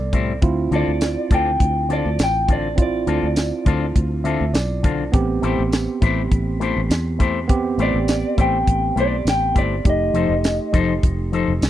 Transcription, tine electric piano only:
Already playing: B3 C4 A4 D5
0.42 C4 E4 F4
2.76 C4 E4 F4
4.24 E5
4.54 D5
5.12 B3 C4 G4
7.48 B3 C4 G4
9.85 A3 D#4 G4

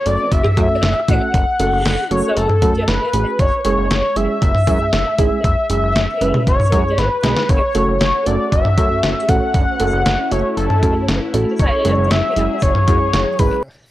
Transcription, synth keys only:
0.06 A3 C#4 F#4 A4
0.57 A3 C#4 F#4 A4
1.08 A3 C#4 F#4 A4
1.60 A3 C#4 F#4 A4
2.11 A3 C#4 F#4 A4
2.62 A3 C#4 F#4 A4
3.13 A3 C#4 F#4 G#4
3.65 G#3 C#4 E4 G#4
4.16 G#3 C#4 E4 G#4
4.67 G#3 C#4 E4 G#4
5.19 G#3 C#4 E4 G#4
5.70 G#3 C#4 E4 G#4
6.21 G#3 C#4 E4 B4
6.72 G#3 C#4 E4 G#4
7.24 G#3 C#4 E4 G#4
7.75 A3 C#4 F#4 A4
8.26 A3 C#4 F#4 A4
8.77 A3 C#4 F#4 A4
9.29 A3 C#4 F#4 A4
9.80 A3 C#4 F#4 A4
10.31 A3 C#4 F#4 A4
10.83 A3 C#4 F#4 A4
11.34 A3 C#4 F#4 A4
11.85 G#3 C#4 E4 G#4
12.37 G#3 C#4 E4 G#4
12.88 G#3 C#4 E4 G#4
13.39 G#3 C#4 E4 G#4

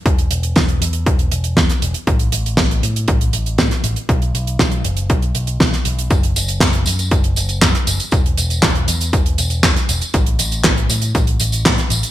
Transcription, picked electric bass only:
0.06 E1
0.31 E1
0.56 E1
0.81 E2
1.06 E1
1.32 E1
1.57 E2
1.82 E1
2.07 A1
2.33 A1
2.58 A1
2.83 A2
3.08 A1
3.33 A1
3.59 A2
3.84 A1
4.09 B1
4.34 B1
4.59 B1
4.85 F#1
5.10 B1
5.35 B1
5.60 B1
5.86 B1
6.11 F#1
6.36 F#1
6.61 F#1
6.86 F#2
7.11 F#1
7.37 F#1
7.62 F#2
7.87 F#1
8.12 E1
8.38 E1
8.63 E1
8.88 E2
9.13 E1
9.38 E1
9.64 E2
9.89 E1
10.14 A1
10.39 A1
10.64 A1
10.90 A2
11.15 A1
11.40 A1
11.65 A2
11.90 A1

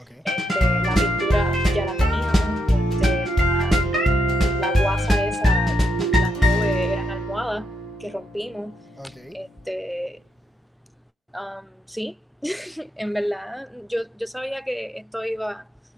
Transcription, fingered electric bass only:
0.61 A#1
1.30 F1
1.99 D#2
2.69 A#1
3.38 F1
4.06 C2
4.75 G#1
5.45 A#1
6.14 A#1
6.42 A#1

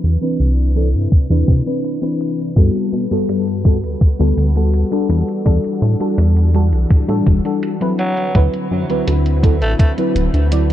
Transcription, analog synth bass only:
0.04 E2
0.40 C2
0.94 G2
1.12 E2
1.30 E2
1.48 C3
2.56 G2
2.93 B2
3.11 G2
3.29 G2
3.83 D2
4.20 D2
4.37 D2
5.09 E2
5.46 E2
5.82 A2
6.18 E2
6.73 B1
6.90 A2
7.09 A2
7.26 E1
8.35 D2
8.71 F#2
8.90 D2
9.07 D2
9.62 A1
10.16 D1
10.34 D2

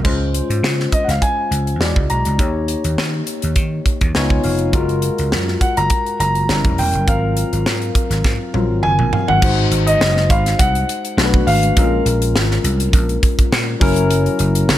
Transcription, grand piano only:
0.93 D#5
1.04 F#5
1.09 F5
1.22 G#5
2.10 A#5
5.61 F#5
5.77 A#5
6.20 A#5
6.79 G5
7.08 F5
8.83 G#5
9.28 F#5
9.87 D#5
10.30 F5
10.59 F#5
11.47 F5

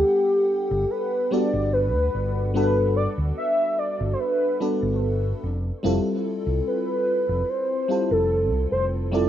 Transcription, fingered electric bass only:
0.71 G1
1.53 G1
1.95 D2
2.14 G1
3.18 D2
4.00 G1
4.82 G1
5.43 F1
5.84 F1
6.47 C2
7.29 F1
8.11 F1
8.52 C2
8.72 F1

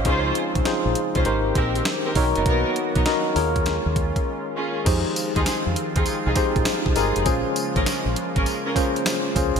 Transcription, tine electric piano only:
Already playing: C#5
0.05 D#4 F4 G#4 C5
0.65 D#4 F4 G#4 C5
1.25 D#4 G4 A#4 C5
2.16 D#4 F#4 A#4 C#5
3.05 D#4 F#4 A#4 D#5
3.36 F4 G#4 A#4 C#5
4.85 D#4 G4 G#4 C5
6.35 D#4 G4 G#4 C5
6.96 D#4 G4 G#4 A#4
7.25 C#4 F4 G#4 C5
8.75 C#4 F4 G#4 C5
9.35 C#4 F4 G#4 C5

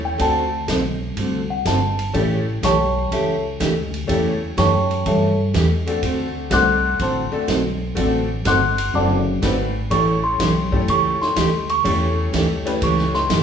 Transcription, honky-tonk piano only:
Already playing: A3 C#4 E4 G4 A4
0.18 A3 C4 D4 F#4 A4
2.13 A3 C#4 E4 G4 A4
4.07 A3 C#4 E4 G4 A4
5.87 A3 C4 D4 F#4 A4
6.50 A3 C4 D4 F#4 A4
7.32 A3 C4 D4 F#4 A4
7.95 A3 C4 D4 F#4 A4
9.42 A3 C4 D4 F#4 B4
9.90 A3 C#4 E4 G4 A4
10.72 A3 C#4 E4 G4 A4
11.84 A3 C#4 E4 G4 A4
12.65 A3 C#4 E4 G4 B4

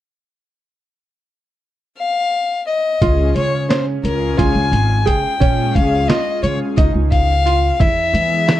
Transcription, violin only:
1.98 F5
2.67 D#5
3.37 C#5
3.69 C5
4.04 A#4
4.37 G#5
5.07 G5
5.75 F5
6.08 D#5
6.43 C#5
6.76 D#5
7.12 F5
7.81 E5

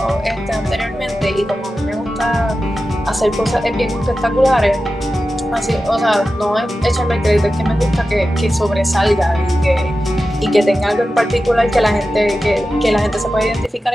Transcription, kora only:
Already playing: F#3 A3
0.08 G3
0.37 G3
0.51 D4
0.65 F#3
1.08 G3
1.21 A3
1.49 G3
1.77 D4
2.06 A3
2.21 A3
2.34 G3
2.62 G3
2.76 D4
2.90 F#3
3.32 G3
3.45 A#3
3.73 G3
4.44 G3
4.58 G3
4.85 G3
5.00 D4
5.14 F#3
5.56 G3
5.70 A#3
5.97 G3
6.69 G3
6.82 G3
7.10 G3
7.25 D4
7.38 F#3
7.80 G3
7.94 A#3
8.22 G3
8.93 G3
9.06 F#3
9.35 F#3
9.49 D4
9.63 F#3
10.06 F#3
10.19 A3
10.47 D3
10.89 F#3
11.17 F#3
11.31 G3
11.59 G3
11.73 D4
11.87 F#3
12.29 G3
12.43 A#3
12.71 D3
13.41 G3
13.55 G3

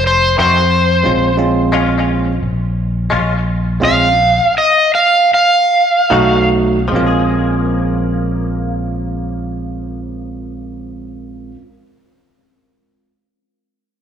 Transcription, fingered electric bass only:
Already playing: F1
0.39 F2
1.07 A#1
2.42 A#1
3.12 A#1
3.83 A#1
6.11 B1
6.93 A#1

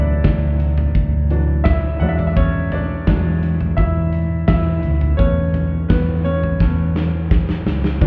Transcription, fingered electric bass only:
Already playing: D2
0.25 D2
0.95 D2
2.01 E2
3.08 E2
3.78 E2
4.48 E2
4.84 D2
5.19 E2
5.90 E2
6.60 E2
7.66 C#2
8.02 D2

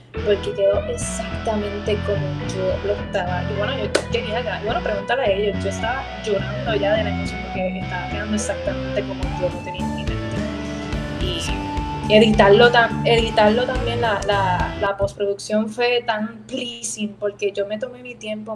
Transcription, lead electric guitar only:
0.16 B4
0.76 E5
1.32 E5
1.61 D5
2.41 B4
2.98 D5
3.55 C5
3.84 B4
4.67 B4
5.23 E5
5.79 F#5
6.08 E5
6.96 F#5
7.54 F#5
8.11 D5
8.40 C5
9.26 A5
9.82 D5
10.35 E5
10.94 D5
11.47 A5
12.03 G5
12.59 A5
13.77 D5
14.34 E5

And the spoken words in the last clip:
porque quedó exactamente como yo lo estaba. Yo, bueno, yo tenía acá, bueno, pregúntale a ellos, yo estaba llorando ya de la emoción porque estaba quedando exactamente como yo lo tenía en mi mente. Y, editarlo, editarlo también, la, la, la, postproducción fue tan pleasing porque yo me tomé mi tiempo,